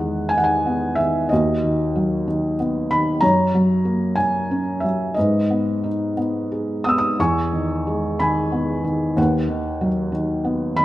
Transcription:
felt piano
Already playing: E2 D#3 D#5 F#5
0.00 G#3
0.29 G#5
0.33 D#3
0.38 F#5
0.44 G#5
0.66 B3
0.95 D#3 E5
1.29 D#2 F#4 D#5
1.64 D#3
1.96 F#3
2.28 D#3
2.60 B3
2.91 D#3 B5
3.21 F#2 C#5 A#5
3.54 F#3
3.85 A#3
4.16 F#3 G#5
4.51 C#4
4.80 F#3 E5
5.14 G#2 B4 D#5
5.50 B3
5.84 D#4
6.17 B3
6.52 G#4
6.84 B3 D#6
6.89 E6
6.98 D#6
7.19 E2 G#5 C#6
7.53 D#3
7.87 G#3
8.19 D#3 G#5 B5
8.52 B3
8.84 D#3
9.17 D#2 B4 F#5
9.49 D#3
9.81 F#3
10.12 D#3
10.44 B3
10.76 D#3 B5

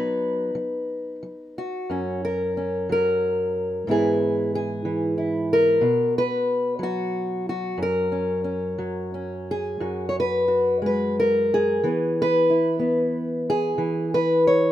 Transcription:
steel-string acoustic guitar
Already playing: B2 F#3 B3 D#4 B4
0.55 F#3
1.23 F#3
1.58 F#4
1.90 F#2 C#4
2.25 A#4
2.57 C#4
2.89 F#3 A#4
3.87 G#2 E3 B3 E4 G#4
4.55 G#4
4.85 E3
5.18 E4
5.53 A#4
5.81 B2
6.18 B4
6.79 F#3
6.83 F#4
7.49 F#4
7.78 F#2
7.82 A#4
8.12 C#4
8.44 C#4
8.78 F#3
9.14 C#4
9.51 G#4
9.80 F#2 F#4
10.09 C#5
10.20 B4
10.48 F#4
10.82 G#3
10.86 B4
11.20 A#4
11.54 G#4
11.84 E3 B3
12.22 B4
12.50 E4
12.79 B3
13.50 G#4
13.78 E3
14.14 B4
14.47 C#5

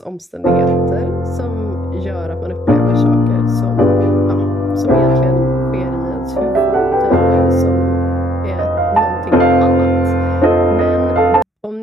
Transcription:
upright piano
0.44 F1 F2 C4 F4 A4 C5 F5
2.67 A#1 A#2 D4 F4 G#4 A#4 D5
3.77 G1 G2 F4 G4 G#4 B4 D5
4.87 C2 C3 C4 E4 G4 C5 E5
6.36 F#4 D5
6.55 G4 E5
6.74 A4 F#5
6.92 B4 G5
7.10 F1 F2 C4 F4 G#4 C5 F5
7.18 A4
8.59 D#5
8.77 F5
8.96 A5
9.32 F1 F2 C4 F4 A4 C5 D#5
9.40 F5
10.42 C4 F4 A4 C5 D#5
10.79 D#5
11.16 A4 F5
11.34 C5 A5

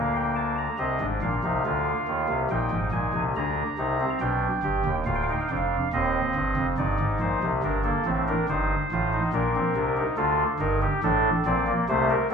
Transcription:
pipe organ
Already playing: D2 D3 A#3 F5
0.16 G5
0.36 A5
0.58 A#5
0.78 C2 C3 C4 D#5
1.01 G#1 G#2 D4
1.22 A#1 A#2 F5
1.43 C2 C3 D#4
1.65 D2 D3 F4
2.08 D#2 D#3
2.29 C2 C3
2.51 A#1 A#2 D#4 G5
2.71 G#1 G#2
2.92 A#1 A#2 G#5
3.14 C2 C3
3.36 D2 D3 D4 A#5
3.78 C2 C3 D#4
4.00 C4
4.21 B1 B2 D4 G5
4.63 G1 G2 G4
4.85 D#1 D#2
5.06 D1 D2 F4 F5
5.15 G5
5.23 F5
5.29 D#4 G5
5.40 F5
5.48 F1 F2 D4 G5
5.57 F5
5.93 D#1 D#2 C4 D#5
6.35 G1 G2
6.56 F1 F2
6.78 G1 G2 D#4 D5
7.00 G#1 G#2
7.20 A#1 A#2 C5
7.43 C2 C3
7.63 G1 G2 D4 A#4
7.84 A#3 A4
8.05 A1 A2 C4
8.28 D4 A#4
8.49 G1 G2 D#4 C5
8.92 A1 A2 F4
9.13 D#4
9.33 A#1 A#2 D4 A#4
9.55 C4
9.76 C2 C3 D4
9.97 D#4
10.17 D2 D3 F4 A4
10.59 G1 G2 D#4 A#4
10.82 G4
11.03 A1 A2 D4 A4
11.46 A#1 A#2 C4 D5
11.67 A#3
11.89 C2 C3 A3 C5
12.09 A#4

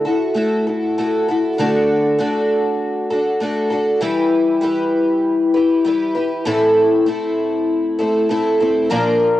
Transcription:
twelve-string acoustic guitar
0.05 E4 F#4 A4
0.34 A3 E4 F#4 A4
0.67 E4 F#4 A4
0.98 A3 E4 F#4 A4
1.28 E4 F#4 A4
1.58 D3 A3 D4 F#4 A4
2.19 A3 D4 F#4 A4
3.10 D4 F#4 A4
3.40 A3 D4 F#4 A4
3.70 D4 F#4 A4
4.01 E3 G3 E4 G4 B4
4.61 G3 E4 G4 B4
5.54 E4 G4 B4
5.85 G3 E4 G4 B4
6.15 E4 G4 B4
6.45 A2 E3 A3 C4 E4 A4
7.06 A3 C4 E4 A4
7.99 A3 C4 E4 A4
8.29 A3 C4 E4 A4
8.60 A3 C4 E4 A4
8.90 A#2 F3 A#3 D4 F4 A#4

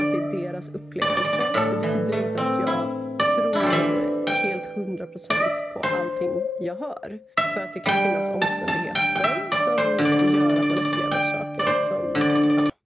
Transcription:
guzheng
Already playing: D3 A3 C4 D4 E4 C5 D5
0.12 D#5
0.24 E5
1.02 D5
1.10 D5
1.17 D5
1.25 D5
1.33 D5
1.40 D5
1.54 A2 A4
1.83 E3
2.12 A3 A#4
2.28 A4
2.38 C4
2.45 A#4
2.60 A4
2.67 E4
3.20 D5
3.53 D4 E4
3.60 G4 A4
3.66 C5 D5
3.72 E3 E5
4.27 G5
5.30 E5
5.83 C5
6.36 C#5
6.51 C5
6.66 C#5
6.80 C5
7.37 E5
7.86 G3 G5
8.20 E5
8.42 A5
8.68 A5
8.95 G5
9.16 G5
9.24 E5
9.52 D5
9.78 C5
9.98 D3
10.05 D5
10.12 D5
10.19 D5
10.27 D5
10.34 D5
10.40 D5
10.49 D5
10.56 D5
10.62 D5
10.70 D5
10.77 D5
10.85 D5
10.93 D5
11.11 G5
11.59 D5
11.67 C5
12.15 D3
12.21 D5
12.30 D5
12.35 D5
12.43 D5
12.50 D5
12.58 D5
12.65 D5

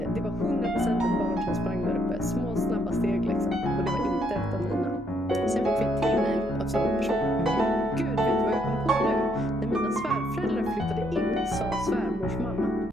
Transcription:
grand piano
0.05 A#1
0.40 F#3 G#3 C#4 D#4 F4
0.64 F5
0.76 A#1 A#2 F#5
1.00 A#5
1.10 F#3 G#3 C#4 D#4 F4
1.37 G#5
1.47 A#1
1.83 F#3 G#3 C#4 D#4 F4
2.19 A#1
2.55 F#3 G#3 C#4 D#4 F4
2.90 A#1 A#2
3.27 F#3 G#3 C#4 D#4 F4
3.51 F#5
3.62 C#2 F3 G#5
3.87 B5
3.99 B3 C#4 D4 F4
4.21 G#5
4.35 G#1
4.70 B3 C#4 D4 F4
5.07 F#2
5.29 F#4 B4 C#5 F#5
5.42 G#3 A3 B3 E4 F#4
5.65 G#4 C#5 E5 G#5
5.78 C#2
6.02 A4 E5 F#5 A5
6.12 G#3 A3 B3 E4 F#4
6.17 G#4 C#5 E5 G#5
6.49 C#2
6.74 G#4 C#5 E5 G#5
6.84 G#3 A3 B3 E4 F#4
7.09 A4 E5 F#5 A5
7.21 C#2 C#3
7.46 B4 F#5 G#5 B5
7.56 G#3 A3 B3 E4 F#4 A4 E5 F#5 A5
7.92 C#2
8.17 A4 E5 F#5 A5
8.28 G#3 A3 B3 E4 F#4
8.52 B4 F#5 G#5 B5
8.64 C#2 C#3
8.89 C#5 G#5 A5 C#6
8.99 G#3 A3 B3 E4 F#4
9.04 A4 E5 F#5 A5
9.35 C#2
9.71 G#3 A3 B3 E4 F#4
9.75 D6
9.96 C6
10.07 C#2 C#6
10.43 G#3 A3 B3 E4 F#4
10.66 G#5
10.79 E2 F#5
11.01 B4
11.15 G3 A3 D4 E4 F#4 D5
11.36 F#5
11.51 B1 G5
11.72 B5
11.86 G3 A3 D4 E4 F#4
12.23 B1
12.57 G3 A3 D4 E4 F#4

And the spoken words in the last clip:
det var 100% ett barn som sprang där uppe. Små snabba steg liksom. Och det var inte ett av mina. Sen fick vi ett till mail av samma person. Mm. Gud, vet du vad jag kom på nu? När mina svärföräldrar flyttade in sa svärmors mamma